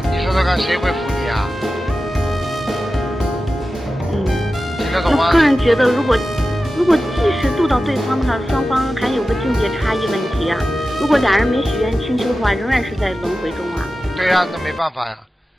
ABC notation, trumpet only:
X:1
M:4/4
L:1/8
Q:1/4=114
K:Eb
V:1 name="Trumpet"
z2 A B2 c2 e- | e4- e z3 | g f2 f e e c e- | e d6 z |
z2 A B2 d2 e- | e4- e z3 | G B c B3 d c |]